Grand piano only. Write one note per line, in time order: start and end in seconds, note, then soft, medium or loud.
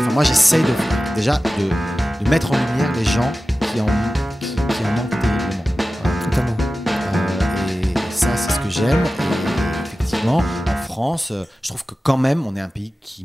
0.25 0.33 D#2 medium
0.51 0.60 B2 medium
0.63 0.74 B1 medium
0.79 0.87 B1 medium
0.91 1.10 C#2 loud
1.33 1.37 F2 soft
1.71 1.91 F2 medium
1.99 2.10 C#2 medium
2.25 2.37 C#3 medium
2.53 2.73 C#2 medium
2.79 2.91 F2 medium
3.06 3.27 C#2 medium
3.49 3.54 C#2 soft
3.88 4.08 C#2 medium
4.15 4.26 C#3 medium
4.42 4.48 C#3 soft
4.57 4.66 C#3 medium
4.69 4.75 C#2 soft
4.84 4.93 C#2 medium
5.12 5.21 B1 loud
5.24 5.44 C#2 loud
5.66 5.71 F2 soft
6.05 6.25 F2 medium
6.32 6.43 C#2 medium
6.59 6.70 C#3 medium
6.86 7.06 C#2 medium
7.14 7.25 F2 medium
7.41 7.61 C#2 loud
7.83 7.88 C#2 soft
8.22 8.42 C#2 loud
8.50 8.61 C#3 loud
8.76 8.87 C#3 medium
8.92 9.00 C#2 medium
9.18 9.27 C#3 loud
9.46 9.54 B1 medium
9.58 9.78 C#2 loud
10.00 10.05 F2 soft
10.39 10.59 F2 medium
10.67 10.78 C#2 medium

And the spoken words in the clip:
Enfin, moi, j'essaye de, déjà de, de mettre en lumière les gens qui en, qui, qui en manquent terriblement. Voilà. Totalement, ouais. Euh, et, et ça, c'est ce que j'aime. Et effectivement, en France, euh, je trouve que quand même, on est un pays qui